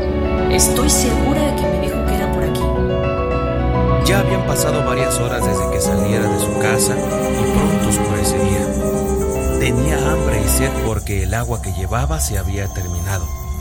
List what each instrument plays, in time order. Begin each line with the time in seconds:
Already playing: double bass section D2, harp C#3 D3 E3 F#3 A3 C#4, string section C#4 F#4, marimba C#5, grand piano D5
0.09 marimba D4, grand piano C#5
0.24 harp C#4, grand piano E5
0.38 harp E3, marimba F#4, grand piano F#5
0.52 harp C#3, marimba C#5, grand piano A5
0.66 marimba F#4, grand piano C#5
0.79 harp F#3, grand piano C#5
0.94 harp C#3, marimba C#5, grand piano F#5
1.07 harp E3, marimba E4, grand piano A4
1.22 grand piano C#5, marimba C#5
1.35 harp A3, grand piano D5
1.49 harp D3, marimba F#4, grand piano A5
1.63 harp A3, marimba C#5, grand piano D5
1.78 marimba D4, grand piano C#5
1.92 harp C#4, grand piano E5
2.06 harp E3, marimba F#4, grand piano F#5
2.20 harp C#3, marimba C#5, grand piano A5
2.34 marimba F#4, grand piano C#5
2.46 double bass section B1, string section B3 E4, harp B3, grand piano C#5
2.61 harp C#3, marimba E5, grand piano B5
2.75 harp F#3, marimba F#4, grand piano B4
2.89 grand piano C#5, marimba E5
3.03 harp C#4, grand piano E5
3.18 harp E3, marimba B4, grand piano C#6
3.31 harp C#4, grand piano E5, marimba E5
3.46 marimba E4, grand piano C#5
3.59 harp E4, grand piano F#5
3.74 harp F#3, marimba B4, grand piano B5
3.88 harp C#3, marimba E5, grand piano C#6
4.02 marimba B4, grand piano C#5
4.16 harp B3, grand piano C#5
4.30 harp C#3, marimba E5, grand piano B5
4.43 harp F#3, marimba F#4, grand piano B4
4.57 grand piano C#5, marimba E5
4.72 harp C#4, grand piano E5
4.85 harp E3, marimba B4, grand piano C#6
4.99 harp C#4, grand piano E5, marimba E5
5.14 grand piano C#5
5.28 harp E4, grand piano F#5
5.41 harp F#3, marimba B4, grand piano B5
5.56 harp C#3, marimba E5, grand piano C#6
5.70 marimba B4, grand piano C#5
5.84 double bass section G#2, harp G3, string section C4 G4, grand piano G#4
5.98 harp C3, marimba C5, grand piano D#5
6.12 harp D#3, marimba D#4, grand piano G4
6.25 grand piano G#4, marimba C5
6.40 harp G#3, grand piano C5
6.54 harp D3, marimba G4, grand piano G5
6.67 harp G#3, grand piano C5, marimba C5
6.82 marimba D4, grand piano G#4
6.96 harp C4, grand piano D5
7.10 harp D#3, marimba G4, grand piano D#5
7.24 harp C3, marimba C5, grand piano G5
7.39 marimba G4, grand piano G#4
7.52 harp G3, grand piano G#4
7.66 harp C3, marimba C5, grand piano D#5
7.80 harp D#3, marimba D#4, grand piano G4
7.94 grand piano G#4, marimba C5
8.09 harp G#3, grand piano C5
8.22 harp D3, marimba G4, grand piano G5
8.37 harp G#3, marimba C5, grand piano C5
8.50 marimba D4, grand piano G#4
8.65 harp C4, grand piano D5
8.79 harp D#3, marimba G4, grand piano D#5
8.93 harp C3, marimba C5, grand piano G5
9.07 marimba G4, grand piano G#4
9.20 double bass section C2, string section C4 E4, grand piano A4
9.34 harp C3, marimba C5, grand piano E5
9.48 harp E3, marimba E4, grand piano G4
9.63 grand piano A4, marimba C5
9.77 harp A3, grand piano C5
9.91 harp D3, marimba G4, grand piano G5
10.04 harp A3, grand piano C5, marimba C5
10.19 marimba D4, grand piano A4
10.33 harp C4, grand piano D5
10.47 harp E3, grand piano E5
10.60 harp C3, marimba C5, grand piano G5
10.75 marimba G4, grand piano A4